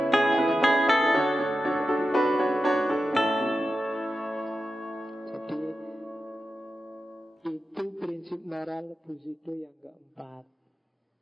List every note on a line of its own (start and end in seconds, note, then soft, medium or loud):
0.00 1.11 C#3 medium
0.00 1.15 C#3 medium
0.00 1.11 B3 medium
0.00 0.13 C#4 medium
0.00 0.13 E4 medium
0.00 1.11 E4 medium
0.00 0.39 B4 medium
0.00 1.15 C#5 medium
0.00 1.15 E5 medium
0.13 0.33 C#4 medium
0.13 0.33 E4 medium
0.13 0.63 G#4 medium
0.13 0.33 G#4 medium
0.38 0.58 C#4 medium
0.38 0.58 E4 medium
0.38 0.58 B4 medium
0.62 0.82 C#4 medium
0.62 0.83 E4 medium
0.62 0.89 G#4 medium
0.62 0.83 B4 medium
0.88 1.08 C#4 medium
0.88 1.08 E4 medium
0.88 2.61 A4 medium
0.88 1.08 B4 medium
1.13 2.98 D3 medium
1.13 1.86 D3 soft
1.13 2.98 C#4 medium
1.13 1.34 D4 medium
1.13 2.98 F#4 medium
1.13 1.34 F#4 medium
1.13 1.34 C#5 medium
1.39 1.59 D4 medium
1.39 1.59 F#4 medium
1.39 1.59 C#5 medium
1.65 1.84 D4 medium
1.65 1.84 F#4 medium
1.65 1.84 C#5 medium
1.88 2.09 D4 medium
1.88 2.09 F#4 medium
1.88 2.09 A4 medium
2.14 2.34 D4 medium
2.14 2.34 F#4 medium
2.14 2.34 B4 loud
2.39 2.59 D4 medium
2.39 2.59 F#4 medium
2.39 2.60 C#5 medium
2.64 2.84 D4 medium
2.64 2.85 F#4 medium
2.64 2.85 C#5 medium
2.64 2.88 A5 medium
2.89 3.10 D4 medium
2.89 3.10 F#4 medium
2.89 3.10 A4 medium
2.89 3.13 F#5 medium
3.13 7.34 A1 medium
3.13 7.35 A3 medium
3.13 7.32 C#4 medium
3.13 7.35 E4 medium
3.13 7.36 A4 medium
3.13 7.35 C#5 medium
3.17 7.37 A4 medium